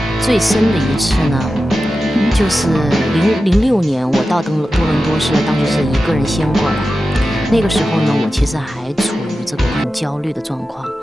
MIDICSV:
0, 0, Header, 1, 4, 480
1, 0, Start_track
1, 0, Tempo, 606061
1, 879, Time_signature, 4, 2, 24, 8
1, 7792, End_track
2, 0, Start_track
2, 0, Title_t, "Overdriven electric guitar"
2, 0, Program_c, 0, 29
2, 0, Note_on_c, 0, 45, 82
2, 0, Note_on_c, 0, 52, 77
2, 0, Note_on_c, 0, 57, 101
2, 391, Note_off_c, 0, 45, 0
2, 394, Note_off_c, 0, 52, 0
2, 394, Note_on_c, 0, 43, 79
2, 395, Note_off_c, 0, 57, 0
2, 400, Note_on_c, 0, 50, 94
2, 406, Note_on_c, 0, 55, 97
2, 749, Note_off_c, 0, 43, 0
2, 751, Note_off_c, 0, 50, 0
2, 753, Note_off_c, 0, 55, 0
2, 754, Note_on_c, 0, 45, 62
2, 756, Note_on_c, 0, 52, 66
2, 875, Note_off_c, 0, 45, 0
2, 877, Note_off_c, 0, 52, 0
2, 877, Note_on_c, 0, 40, 100
2, 878, Note_on_c, 0, 47, 94
2, 986, Note_off_c, 0, 40, 0
2, 992, Note_off_c, 0, 47, 0
2, 996, Note_on_c, 0, 40, 58
2, 1001, Note_on_c, 0, 47, 72
2, 1104, Note_off_c, 0, 40, 0
2, 1110, Note_off_c, 0, 47, 0
2, 1113, Note_on_c, 0, 40, 56
2, 1120, Note_on_c, 0, 47, 70
2, 1227, Note_off_c, 0, 40, 0
2, 1229, Note_off_c, 0, 47, 0
2, 1236, Note_on_c, 0, 40, 57
2, 1239, Note_on_c, 0, 47, 67
2, 1346, Note_off_c, 0, 47, 0
2, 1350, Note_on_c, 0, 50, 81
2, 1352, Note_on_c, 0, 57, 94
2, 1357, Note_off_c, 0, 40, 0
2, 1359, Note_on_c, 0, 62, 94
2, 1826, Note_off_c, 0, 50, 0
2, 1827, Note_off_c, 0, 57, 0
2, 1831, Note_off_c, 0, 62, 0
2, 1832, Note_on_c, 0, 40, 80
2, 1840, Note_on_c, 0, 47, 89
2, 1842, Note_on_c, 0, 52, 91
2, 2067, Note_off_c, 0, 40, 0
2, 2069, Note_off_c, 0, 47, 0
2, 2072, Note_off_c, 0, 52, 0
2, 2079, Note_on_c, 0, 47, 59
2, 2081, Note_on_c, 0, 40, 58
2, 2172, Note_off_c, 0, 40, 0
2, 2176, Note_off_c, 0, 47, 0
2, 2181, Note_on_c, 0, 40, 52
2, 2185, Note_on_c, 0, 47, 59
2, 2300, Note_off_c, 0, 47, 0
2, 2304, Note_on_c, 0, 52, 81
2, 2309, Note_off_c, 0, 40, 0
2, 2312, Note_on_c, 0, 59, 91
2, 2315, Note_on_c, 0, 64, 106
2, 2663, Note_off_c, 0, 52, 0
2, 2667, Note_off_c, 0, 59, 0
2, 2669, Note_off_c, 0, 64, 0
2, 3739, Note_on_c, 0, 40, 81
2, 3744, Note_on_c, 0, 47, 86
2, 3745, Note_on_c, 0, 52, 92
2, 4218, Note_off_c, 0, 47, 0
2, 4220, Note_off_c, 0, 52, 0
2, 4221, Note_off_c, 0, 40, 0
2, 4221, Note_on_c, 0, 50, 81
2, 4223, Note_on_c, 0, 57, 95
2, 4228, Note_on_c, 0, 62, 85
2, 4582, Note_off_c, 0, 50, 0
2, 4583, Note_off_c, 0, 57, 0
2, 4585, Note_off_c, 0, 62, 0
2, 4593, Note_on_c, 0, 40, 56
2, 4595, Note_on_c, 0, 47, 67
2, 4699, Note_off_c, 0, 47, 0
2, 4702, Note_on_c, 0, 45, 97
2, 4712, Note_on_c, 0, 52, 89
2, 4715, Note_off_c, 0, 40, 0
2, 4815, Note_off_c, 0, 45, 0
2, 4824, Note_off_c, 0, 52, 0
2, 4825, Note_on_c, 0, 45, 61
2, 4833, Note_on_c, 0, 52, 61
2, 4939, Note_off_c, 0, 45, 0
2, 4939, Note_off_c, 0, 52, 0
2, 4948, Note_on_c, 0, 45, 58
2, 4948, Note_on_c, 0, 52, 70
2, 5061, Note_off_c, 0, 45, 0
2, 5066, Note_off_c, 0, 52, 0
2, 5070, Note_on_c, 0, 45, 58
2, 5075, Note_on_c, 0, 52, 68
2, 5184, Note_on_c, 0, 43, 82
2, 5187, Note_off_c, 0, 45, 0
2, 5187, Note_off_c, 0, 52, 0
2, 5190, Note_on_c, 0, 50, 90
2, 5190, Note_on_c, 0, 55, 90
2, 5664, Note_off_c, 0, 43, 0
2, 5666, Note_off_c, 0, 50, 0
2, 5666, Note_off_c, 0, 55, 0
2, 5669, Note_on_c, 0, 45, 80
2, 5669, Note_on_c, 0, 52, 86
2, 5670, Note_on_c, 0, 57, 89
2, 5896, Note_off_c, 0, 45, 0
2, 5899, Note_off_c, 0, 52, 0
2, 5905, Note_on_c, 0, 45, 56
2, 5907, Note_off_c, 0, 57, 0
2, 5908, Note_on_c, 0, 52, 67
2, 6023, Note_off_c, 0, 45, 0
2, 6025, Note_off_c, 0, 52, 0
2, 6033, Note_on_c, 0, 45, 53
2, 6035, Note_on_c, 0, 52, 61
2, 6148, Note_off_c, 0, 52, 0
2, 6151, Note_on_c, 0, 57, 86
2, 6155, Note_off_c, 0, 45, 0
2, 6156, Note_on_c, 0, 64, 87
2, 6156, Note_on_c, 0, 69, 92
2, 6508, Note_off_c, 0, 57, 0
2, 6510, Note_off_c, 0, 64, 0
2, 6510, Note_off_c, 0, 69, 0
2, 7591, Note_on_c, 0, 52, 77
2, 7598, Note_on_c, 0, 59, 90
2, 7708, Note_off_c, 0, 52, 0
2, 7712, Note_off_c, 0, 59, 0
2, 7713, Note_on_c, 0, 50, 78
2, 7721, Note_on_c, 0, 57, 90
2, 7792, Note_off_c, 0, 50, 0
2, 7792, Note_off_c, 0, 57, 0
2, 7792, End_track
3, 0, Start_track
3, 0, Title_t, "Fingered electric bass"
3, 0, Program_c, 1, 33
3, 0, Note_on_c, 1, 33, 95
3, 368, Note_off_c, 1, 33, 0
3, 402, Note_on_c, 1, 31, 85
3, 735, Note_off_c, 1, 31, 0
3, 763, Note_on_c, 1, 33, 75
3, 873, Note_off_c, 1, 33, 0
3, 880, Note_on_c, 1, 28, 87
3, 991, Note_off_c, 1, 28, 0
3, 1006, Note_on_c, 1, 28, 76
3, 1114, Note_off_c, 1, 28, 0
3, 1125, Note_on_c, 1, 28, 79
3, 1233, Note_off_c, 1, 28, 0
3, 1244, Note_on_c, 1, 28, 79
3, 1353, Note_off_c, 1, 28, 0
3, 1359, Note_on_c, 1, 38, 89
3, 1807, Note_off_c, 1, 38, 0
3, 1837, Note_on_c, 1, 28, 93
3, 2060, Note_off_c, 1, 28, 0
3, 2083, Note_on_c, 1, 28, 77
3, 2192, Note_off_c, 1, 28, 0
3, 2199, Note_on_c, 1, 28, 71
3, 2305, Note_off_c, 1, 28, 0
3, 2310, Note_on_c, 1, 40, 90
3, 2648, Note_off_c, 1, 40, 0
3, 3755, Note_on_c, 1, 28, 89
3, 4204, Note_off_c, 1, 28, 0
3, 4236, Note_on_c, 1, 38, 85
3, 4572, Note_off_c, 1, 38, 0
3, 4600, Note_on_c, 1, 28, 76
3, 4710, Note_off_c, 1, 28, 0
3, 4715, Note_on_c, 1, 33, 89
3, 4827, Note_off_c, 1, 33, 0
3, 4839, Note_on_c, 1, 33, 70
3, 4950, Note_off_c, 1, 33, 0
3, 4967, Note_on_c, 1, 33, 74
3, 5074, Note_off_c, 1, 33, 0
3, 5086, Note_on_c, 1, 33, 76
3, 5194, Note_off_c, 1, 33, 0
3, 5205, Note_on_c, 1, 31, 87
3, 5650, Note_off_c, 1, 31, 0
3, 5670, Note_on_c, 1, 33, 91
3, 5897, Note_off_c, 1, 33, 0
3, 5921, Note_on_c, 1, 33, 69
3, 6031, Note_off_c, 1, 33, 0
3, 6037, Note_on_c, 1, 33, 78
3, 6149, Note_off_c, 1, 33, 0
3, 6155, Note_on_c, 1, 45, 90
3, 6491, Note_off_c, 1, 45, 0
3, 7599, Note_on_c, 1, 40, 89
3, 7711, Note_off_c, 1, 40, 0
3, 7718, Note_on_c, 1, 38, 91
3, 7792, Note_off_c, 1, 38, 0
3, 7792, End_track
4, 0, Start_track
4, 0, Title_t, "Drums"
4, 155, Note_on_c, 9, 42, 48
4, 235, Note_off_c, 9, 42, 0
4, 394, Note_on_c, 9, 42, 76
4, 398, Note_on_c, 9, 38, 113
4, 473, Note_off_c, 9, 42, 0
4, 477, Note_off_c, 9, 38, 0
4, 636, Note_on_c, 9, 42, 59
4, 715, Note_off_c, 9, 42, 0
4, 877, Note_on_c, 9, 36, 89
4, 880, Note_on_c, 9, 42, 70
4, 956, Note_off_c, 9, 36, 0
4, 959, Note_off_c, 9, 42, 0
4, 1112, Note_on_c, 9, 42, 59
4, 1192, Note_off_c, 9, 42, 0
4, 1353, Note_on_c, 9, 42, 76
4, 1357, Note_on_c, 9, 38, 102
4, 1432, Note_off_c, 9, 42, 0
4, 1437, Note_off_c, 9, 38, 0
4, 1596, Note_on_c, 9, 42, 55
4, 1675, Note_off_c, 9, 42, 0
4, 1834, Note_on_c, 9, 36, 98
4, 1834, Note_on_c, 9, 42, 79
4, 1913, Note_off_c, 9, 36, 0
4, 1913, Note_off_c, 9, 42, 0
4, 2071, Note_on_c, 9, 42, 56
4, 2150, Note_off_c, 9, 42, 0
4, 2311, Note_on_c, 9, 42, 85
4, 2316, Note_on_c, 9, 38, 103
4, 2390, Note_off_c, 9, 42, 0
4, 2395, Note_off_c, 9, 38, 0
4, 2548, Note_on_c, 9, 42, 66
4, 2628, Note_off_c, 9, 42, 0
4, 2788, Note_on_c, 9, 42, 78
4, 2791, Note_on_c, 9, 36, 89
4, 2867, Note_off_c, 9, 42, 0
4, 2870, Note_off_c, 9, 36, 0
4, 3030, Note_on_c, 9, 42, 60
4, 3109, Note_off_c, 9, 42, 0
4, 3270, Note_on_c, 9, 42, 71
4, 3275, Note_on_c, 9, 38, 99
4, 3349, Note_off_c, 9, 42, 0
4, 3354, Note_off_c, 9, 38, 0
4, 3505, Note_on_c, 9, 42, 58
4, 3584, Note_off_c, 9, 42, 0
4, 3750, Note_on_c, 9, 42, 77
4, 3751, Note_on_c, 9, 36, 98
4, 3830, Note_off_c, 9, 36, 0
4, 3830, Note_off_c, 9, 42, 0
4, 3993, Note_on_c, 9, 42, 54
4, 4072, Note_off_c, 9, 42, 0
4, 4228, Note_on_c, 9, 42, 71
4, 4233, Note_on_c, 9, 38, 107
4, 4307, Note_off_c, 9, 42, 0
4, 4312, Note_off_c, 9, 38, 0
4, 4469, Note_on_c, 9, 42, 57
4, 4548, Note_off_c, 9, 42, 0
4, 4705, Note_on_c, 9, 42, 65
4, 4711, Note_on_c, 9, 36, 100
4, 4784, Note_off_c, 9, 42, 0
4, 4790, Note_off_c, 9, 36, 0
4, 4953, Note_on_c, 9, 42, 58
4, 5032, Note_off_c, 9, 42, 0
4, 5184, Note_on_c, 9, 42, 70
4, 5189, Note_on_c, 9, 38, 99
4, 5263, Note_off_c, 9, 42, 0
4, 5268, Note_off_c, 9, 38, 0
4, 5422, Note_on_c, 9, 42, 51
4, 5501, Note_off_c, 9, 42, 0
4, 5661, Note_on_c, 9, 42, 71
4, 5670, Note_on_c, 9, 36, 102
4, 5741, Note_off_c, 9, 42, 0
4, 5749, Note_off_c, 9, 36, 0
4, 5787, Note_on_c, 9, 38, 33
4, 5866, Note_off_c, 9, 38, 0
4, 5902, Note_on_c, 9, 42, 53
4, 5981, Note_off_c, 9, 42, 0
4, 6138, Note_on_c, 9, 42, 87
4, 6142, Note_on_c, 9, 38, 99
4, 6217, Note_off_c, 9, 42, 0
4, 6222, Note_off_c, 9, 38, 0
4, 6272, Note_on_c, 9, 38, 31
4, 6351, Note_off_c, 9, 38, 0
4, 6387, Note_on_c, 9, 42, 62
4, 6466, Note_off_c, 9, 42, 0
4, 6627, Note_on_c, 9, 42, 77
4, 6631, Note_on_c, 9, 36, 90
4, 6706, Note_off_c, 9, 42, 0
4, 6710, Note_off_c, 9, 36, 0
4, 6871, Note_on_c, 9, 42, 62
4, 6950, Note_off_c, 9, 42, 0
4, 7110, Note_on_c, 9, 42, 78
4, 7114, Note_on_c, 9, 38, 102
4, 7189, Note_off_c, 9, 42, 0
4, 7193, Note_off_c, 9, 38, 0
4, 7360, Note_on_c, 9, 42, 60
4, 7439, Note_off_c, 9, 42, 0
4, 7598, Note_on_c, 9, 36, 95
4, 7600, Note_on_c, 9, 42, 80
4, 7677, Note_off_c, 9, 36, 0
4, 7679, Note_off_c, 9, 42, 0
4, 7792, End_track
0, 0, End_of_file